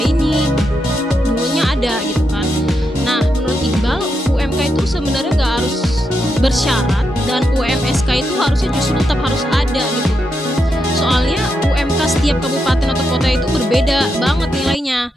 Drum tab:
HH |xxoxx-oxxxo-x-o-|xxoxx-oxxxo-x-o-|xxoxx-oxxxoxxxo-|xxoxx-oxxxo-x-o-|
SD |----o-------o---|----o-------o---|----o-------o---|----o-------o---|
BD |o---o---o---o---|o---o---o---o---|o---o---o---o---|o---o---o---o---|

HH |xxoxx-oxxxo-x-o-|xxoxx-oxxxo-x-o-|xxoxxxoxxxoxxxox|
SD |----o-------o---|----o-------o---|----o----o--o-oo|
BD |o---o---o---o---|o---o---o---o---|o---o---o---o---|